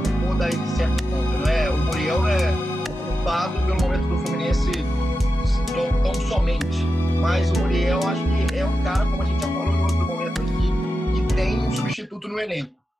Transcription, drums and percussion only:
0.05 closed hi-hat medium
0.52 closed hi-hat medium
0.98 finger snap loud
0.98 closed hi-hat medium
1.45 kick medium
1.45 closed hi-hat medium
1.92 closed hi-hat medium
2.39 closed hi-hat medium
2.86 finger snap loud
2.86 closed hi-hat medium
3.79 kick medium
3.79 closed hi-hat medium
4.26 closed hi-hat medium
4.50 kick medium
4.73 finger snap loud
4.73 closed hi-hat medium
5.20 kick medium
5.20 closed hi-hat medium
5.44 kick loud
5.68 closed hi-hat medium
5.90 kick medium
6.14 closed hi-hat medium
6.37 kick medium
6.61 finger snap loud
6.61 closed hi-hat medium
7.55 closed hi-hat medium
8.02 closed hi-hat medium
8.48 finger snap loud
8.48 closed hi-hat medium
8.95 kick medium
8.95 closed hi-hat medium
9.42 closed hi-hat medium
9.89 closed hi-hat medium
10.36 finger snap loud
10.36 closed hi-hat medium
10.59 kick medium
11.30 kick loud
11.30 closed hi-hat medium
11.76 closed hi-hat medium

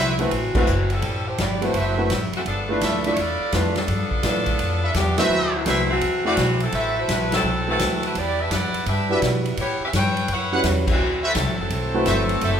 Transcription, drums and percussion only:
0.19 ride soft
0.31 kick soft
0.31 ride medium
0.55 kick medium
0.55 crash medium
0.67 hi-hat pedal medium
0.90 ride soft
1.02 kick soft
1.02 ride medium
1.38 kick soft
1.38 snare medium
1.38 hi-hat pedal medium
1.38 ride medium
1.62 ride medium
1.74 kick soft
1.74 ride medium
2.10 kick soft
2.10 snare medium
2.10 hi-hat pedal medium
2.10 ride medium
2.33 ride soft
2.46 kick soft
2.46 ride medium
2.81 kick soft
2.81 snare medium
2.81 hi-hat pedal medium
2.81 ride medium
3.04 ride medium
3.16 kick soft
3.16 ride medium
3.52 kick soft
3.52 snare medium
3.52 hi-hat pedal medium
3.52 ride medium
3.76 snare medium
3.76 ride soft
3.88 kick soft
3.88 ride medium
4.11 kick medium
4.23 kick soft
4.23 snare medium
4.23 hi-hat pedal medium
4.23 ride medium
4.46 kick medium
4.46 ride soft
4.59 kick soft
4.59 ride medium
4.94 kick soft
4.94 snare medium
4.94 hi-hat pedal medium
4.94 ride medium
5.18 snare medium
5.18 ride medium
5.66 kick soft
5.66 snare medium
5.66 hi-hat pedal medium
5.66 ride medium
6.01 kick soft
6.01 ride medium
6.37 kick soft
6.37 snare medium
6.37 hi-hat pedal medium
6.37 ride medium
6.60 ride soft
6.72 kick soft
6.72 ride medium
7.09 kick soft
7.09 snare medium
7.09 hi-hat pedal medium
7.09 ride medium
7.32 snare medium
7.32 ride medium
7.79 kick soft
7.79 snare medium
7.79 hi-hat pedal medium
7.79 ride medium
8.03 ride soft
8.15 kick soft
8.15 ride medium
8.51 kick soft
8.51 snare medium
8.51 hi-hat pedal medium
8.51 ride medium
8.74 ride medium
8.86 kick soft
8.86 ride medium
9.22 kick soft
9.22 snare medium
9.22 hi-hat pedal medium
9.22 ride medium
9.45 ride soft
9.57 kick soft
9.57 ride medium
9.93 kick soft
9.93 snare medium
9.93 hi-hat pedal medium
9.93 ride medium
10.17 ride soft
10.28 kick soft
10.28 ride medium
10.64 kick soft
10.64 snare medium
10.64 hi-hat pedal medium
10.64 ride medium
10.87 kick medium
10.87 crash medium
11.35 kick soft
11.35 snare medium
11.35 hi-hat pedal medium
11.35 ride medium
11.70 kick soft
11.70 ride medium
12.06 kick soft
12.06 snare medium
12.06 hi-hat pedal medium
12.06 ride medium
12.29 ride soft
12.41 kick soft
12.41 ride medium

